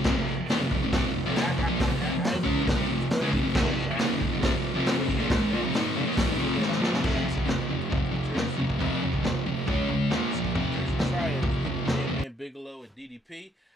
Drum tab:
CC |x---------------|----------------|x---------------|----------------|
HH |----o---o---o---|o---o---o---o---|----o---o---o---|o---o---o-------|
SD |o---o---o---o---|o---o---o---o---|o---o---o---o---|o---o---o---oooo|
FT |----------------|----------------|----------------|----------------|
BD |o-----o-o-----o-|o-----o-o-----o-|o-----o-o-----o-|o-------o-------|

CC |x---------------|----------------|----------------|
HH |----------------|----------------|----------------|
SD |----o-------o---|----o-------o---|----o-------o---|
FT |o-o-o-o-o-o-o-o-|o-o-o-o-o-o-o-o-|o-o-o-o-o-o-o-o-|
BD |o--o----o------o|o--o----o------o|o--o----o------o|